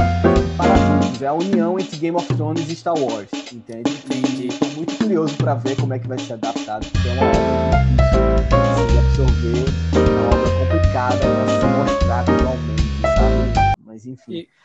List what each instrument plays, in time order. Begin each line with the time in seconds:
Already playing: upright bass F2
0.00 grand piano F5
0.24 grand piano F3 A3 B3 G4 C#5
0.36 upright bass E2, hi-hat pedal, ride
0.62 grand piano G#3 A#3 C#4 F4, snare, ride
0.75 upright bass F#2, snare
1.01 snare
1.14 hi-hat pedal
1.39 snare
1.53 high tom
1.78 snare
1.92 hi-hat pedal
2.17 snare
2.30 floor tom
2.56 snare
2.69 hi-hat pedal
2.95 snare
3.08 snare
3.33 snare
3.46 hi-hat pedal
3.85 snare
4.10 snare
4.24 snare, hi-hat pedal
4.49 snare
4.62 snare
4.88 snare
5.01 hi-hat pedal, high tom
5.27 snare
5.40 floor tom
5.66 snare
5.78 floor tom, hi-hat pedal
6.05 floor tom
6.17 snare
6.43 snare
6.56 snare, hi-hat pedal
6.81 muted upright bass stroke, snare
6.95 upright bass F2, kick, crash
7.21 grand piano G3 A3 C4 E4 A4
7.33 upright bass E2, hi-hat pedal, ride
7.72 upright bass C2, grand piano F5, ride
7.98 grand piano E5, kick, ride
8.12 upright bass A1, grand piano G3 A3 C4 E4, hi-hat pedal
8.37 kick, ride
8.51 upright bass A#1, grand piano G#3 C4 C#4 F4 C#5, ride
8.63 snare
8.76 grand piano A#4, snare
8.89 upright bass C2, snare, hi-hat pedal, ride
9.15 kick, ride
9.28 upright bass D#2, ride
9.54 snare
9.67 upright bass E2, hi-hat pedal, ride
9.93 grand piano G3 A#3 C4 D#4, snare, ride
10.06 upright bass G#2, ride
10.31 grand piano C5, muted upright bass stroke, kick, ride
10.45 upright bass F2, hi-hat pedal
10.70 grand piano D#5
10.83 upright bass G2, ride
11.09 grand piano D5, snare
11.22 upright bass G#2, grand piano G3 A#3 C4 D#4 D#5, hi-hat pedal, ride
11.48 grand piano D#5, snare, ride
11.61 upright bass A#2, grand piano G#3 C4 C#4 F4, ride
11.86 grand piano C#5, muted upright bass stroke, snare
12.00 upright bass F2, hi-hat pedal, ride
12.26 grand piano G3 A#3 C#4 D#4, ride
12.39 upright bass D#2, ride
12.78 upright bass C#2, hi-hat pedal, ride
13.04 grand piano E5
13.16 upright bass A1, grand piano G3 A3 C4 E4, ride
13.55 upright bass G1, grand piano G5, hi-hat pedal, ride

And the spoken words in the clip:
para adultos, é a união entre Game of Thrones e Star Wars, entende? Entendi. Estou muito curioso para ver como é que vai ser adaptado, porque é uma obra difícil, assim, de absorver é uma obra complicada para se mostrar visualmente, sabe? Mas enfim,